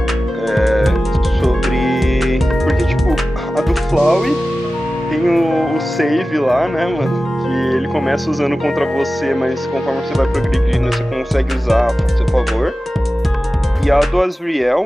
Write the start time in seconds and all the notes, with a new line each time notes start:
Already playing: A#1 C#3 F3 A#3 C#4 F4 A#4 D#5
0.00 C#5
0.09 clap, closed hi-hat
0.28 C5
0.47 A#4, closed hi-hat
0.57 A#1, kick
0.67 closed hi-hat
0.80 C3 F3
0.86 F1 F3 G#3 C4 G#4 C6, kick, closed hi-hat
0.92 F4
0.96 cross-stick
1.05 A#4, closed hi-hat
1.15 F1, kick
1.25 C5, kick, closed hi-hat
1.34 F2
1.44 F1, kick, closed hi-hat
1.54 C#5
1.63 G#5, clap, closed hi-hat
1.83 C5
2.02 F1, kick, closed hi-hat
2.21 clap, closed hi-hat
2.41 F1 A#4 D#5, kick, closed hi-hat
2.50 cross-stick
2.60 F2 G#4, closed hi-hat
2.70 F2, kick, cross-stick
2.80 A#4, kick, closed hi-hat
2.89 C3
2.99 F1, kick, closed hi-hat
3.08 C5
3.18 clap, closed hi-hat
3.38 A#4
3.57 G#4, closed hi-hat
3.67 F1, kick
3.76 F4 F5, clap, closed hi-hat, open hi-hat
3.83 closed hi-hat
3.89 C#3, closed hi-hat
3.94 A#2 F3 A#3 C#4 A#4 C#6, downlifter
4.01 F4
4.15 C5
4.35 C#5
4.63 D#5
4.73 A#5
4.93 C#5
5.50 C5 F5
5.70 A#4
5.89 C5
6.18 C#5
6.47 C5
6.67 A#4
7.00 C3 F3
7.05 F2 C3 G#3 G#4 C6, riser
7.11 F4
7.25 A#4
7.44 C5
7.73 C#5
7.83 G#5
8.02 C5
8.60 A#4 D#5
8.80 G#4
8.99 A#4
9.28 C5
9.57 A#4
9.76 G#4
9.96 F4 F5
10.15 A#1 A#4, kick, closed hi-hat, impact
10.25 cross-stick
10.34 A#2 C5, closed hi-hat
10.44 A#1, kick
10.54 C#5, kick, closed hi-hat
10.73 A#2, kick, closed hi-hat
10.83 D#5
10.92 clap, closed hi-hat
11.12 C#5
11.31 A#1, kick, closed hi-hat
11.50 clap, closed hi-hat
11.70 A#1 C5, kick, closed hi-hat
11.79 cross-stick
11.89 A#4, closed hi-hat
11.99 A#1, kick
12.08 C5, kick, closed hi-hat
12.28 A#1, kick, closed hi-hat
12.37 C#5
12.47 clap, closed hi-hat
12.67 C5
12.86 A#4, closed hi-hat
12.96 A#1, kick
13.05 closed hi-hat
13.25 F1 G#4, kick, closed hi-hat
13.34 cross-stick
13.44 A#4, closed hi-hat
13.54 F1, kick
13.63 C5, kick, closed hi-hat
13.73 F2
13.83 F1, kick, closed hi-hat
13.93 C#5
14.02 clap, closed hi-hat